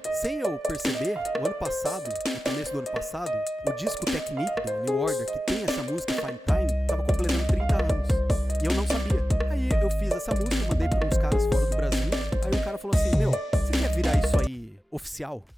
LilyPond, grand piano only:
\new Staff \with { instrumentName = "Grand piano" } { \time 4/4 \key c \minor \tempo 4 = 149 ees''4 d''8 d''8. ees''8 f''16 ees''8 d''8 | c''8 d''8 ees''4 d''8 c''8 ees''8 r8 | ees''4 d''8 d''8. ees''8 f''16 ees''8 c''8 | aes'8 c''8 ees''4 d''8 c''8 ees''8 r8 |
ees''4 d''8 d''8. ees''8 f''16 ees''8 d''8 | c''8 d''8 ees''4 d''8 c''8 ees''8 r8 | ees''4 d''8 d''8. ees''8 f''16 ees''8 c''8 | aes'8 c''8 ees''4 d''8 c''8 ees''8 r8 |
ees''4 d''8 d''8. ees''8 f''16 ees''8 d''8 | }